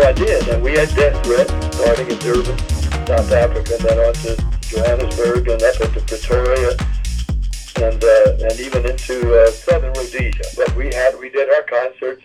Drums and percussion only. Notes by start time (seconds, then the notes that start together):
0.03 kick, snare, clap, tambourine, shekere
0.16 kick, snare, shekere
0.27 open hi-hat, tambourine
0.41 snare, shekere
0.51 kick, tambourine, shekere
0.64 shekere
0.76 open hi-hat, tambourine
0.89 shekere
0.99 kick, snare, clap, tambourine, shekere
1.14 shekere
1.24 snare, open hi-hat, tambourine
1.37 closed hi-hat, shekere
1.48 tambourine, shekere
1.62 closed hi-hat, shekere
1.72 open hi-hat
1.86 snare, shekere
1.96 finger snap, snare, clap, tambourine, shekere
2.10 snare, shekere
2.21 snare, open hi-hat, tambourine
2.34 snare, tambourine, shekere
2.44 snare, tambourine, shekere
2.57 finger snap, snare, tambourine, shekere
2.69 open hi-hat, tambourine
2.82 shekere
2.93 clap, tambourine, shekere
3.06 finger snap, snare, shekere
3.18 snare, open hi-hat, high tom, tambourine
3.31 mid tom, tambourine, shekere
3.42 kick, tambourine, shekere
3.55 snare, shekere
3.66 open hi-hat, tambourine
3.79 shekere
3.90 kick, snare, clap, tambourine, shekere
4.04 snare, shekere
4.14 open hi-hat, tambourine
4.27 shekere
4.38 kick, tambourine, shekere
4.52 shekere
4.63 open hi-hat, tambourine
4.76 shekere
4.87 kick, snare, clap, tambourine, shekere
5.00 finger snap, shekere
5.11 open hi-hat, tambourine
5.25 closed hi-hat, shekere
5.35 kick, tambourine, shekere
5.49 closed hi-hat, shekere
5.59 open hi-hat
5.73 shekere
5.83 finger snap, kick, snare, clap, tambourine, shekere
5.98 shekere
6.08 open hi-hat, tambourine
6.22 shekere
6.32 kick, tambourine, shekere
6.45 finger snap, shekere
6.56 open hi-hat, tambourine
6.70 shekere
6.80 kick, snare, clap, tambourine, shekere
6.93 shekere
7.05 open hi-hat, tambourine
7.18 shekere
7.29 kick, shekere
7.42 shekere
7.53 open hi-hat
7.67 shekere
7.77 kick, clap, shekere
7.91 shekere
8.01 open hi-hat
8.15 shekere
8.25 kick, shekere
8.39 shekere
8.50 open hi-hat
8.63 shekere
8.74 kick, clap, shekere
8.88 finger snap, shekere
8.98 open hi-hat
9.11 shekere
9.22 kick
9.46 clap, open hi-hat
9.71 finger snap, kick, clap
9.95 open hi-hat
10.19 kick
10.33 finger snap
10.43 open hi-hat
10.67 kick, clap
10.92 open hi-hat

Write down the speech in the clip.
I did, and we had death threats starting in Durban, South Africa, and then on to Johannesburg and up into Pretoria, and uh, and even into uh, Southern Rhodesia. But we had we did our concerts